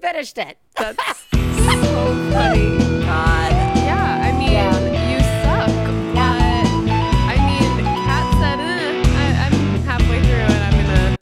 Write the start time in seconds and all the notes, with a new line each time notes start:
1.33 E1 E2 B2 E3, kick, open hi-hat
1.58 E1 B4, kick, open hi-hat
1.82 E1 D5, snare, open hi-hat
2.06 B4, open hi-hat
2.30 B1 D5, open hi-hat
2.43 E5
2.54 B1 B4, kick, open hi-hat
2.78 E1, snare, open hi-hat
3.01 E1 E2 B2 E3, open hi-hat
3.26 E1 E2 B2 E3, kick, open hi-hat
3.50 B1 G5, kick, open hi-hat
3.75 E1, snare, open hi-hat
3.99 open hi-hat
4.23 E1, open hi-hat
4.47 E1 E5, kick, open hi-hat
4.60 D5
4.71 E1, snare, open hi-hat
4.93 E1 E2 B2 E3 E5, open hi-hat
5.18 A1 A2 E3 A3, kick, open hi-hat
5.44 A1, kick, open hi-hat
5.66 A1, snare, open hi-hat
5.92 open hi-hat
6.14 E2 B5, open hi-hat
6.40 E2 A5, kick, open hi-hat
6.53 B5
6.62 A1 B5, snare, open hi-hat
6.86 A1 A2 E3 A3, open hi-hat
6.91 A5
7.02 B5
7.11 B1 B2 F#3 B3 B5, kick, open hi-hat
7.36 F#2 G#5, kick, open hi-hat
7.50 B5
7.58 B1 B5, snare, open hi-hat
7.85 G#5, open hi-hat
7.96 B5
8.06 B1 B5, open hi-hat
8.32 F#2, kick, open hi-hat
8.78 B2 F#3 B3
9.03 E1 E2 B2 E3, kick, crash
9.27 E1 E2 B2, open hi-hat
9.51 G1 G2 D3 G3, snare, open hi-hat
9.75 E1 E2 B2, open hi-hat
9.99 E2 E3 B3 E4, kick, open hi-hat
10.23 B1 B2 F#3 B3, kick, open hi-hat
10.47 E1 E2 B2, snare, open hi-hat
10.71 D2 D3 A3 D4, kick, open hi-hat
10.85 snare
10.95 B1 B2 F#3 B3, kick, open hi-hat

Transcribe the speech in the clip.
finished it. That's so funny. God. Yeah, I mean, Yeah. you suck, Yeah. but I mean, Kat said, eh, I, I'm halfway through and I'm gonna